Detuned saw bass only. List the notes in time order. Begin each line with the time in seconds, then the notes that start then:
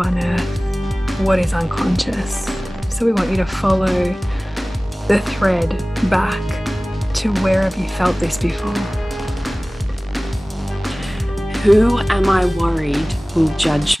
1.43 G1
3.18 F1
4.22 G#1
5.19 G1
5.47 F#1
7.01 G#1
7.98 G1
8.26 F#1
8.58 A#1
8.93 D#1
9.81 G1
10.78 F#1
11.06 F1
12.60 G1
13.57 F#1
13.85 F1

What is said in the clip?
unearth what is unconscious. So we want you to follow the thread back to where have you felt this before? Who am I worried will judge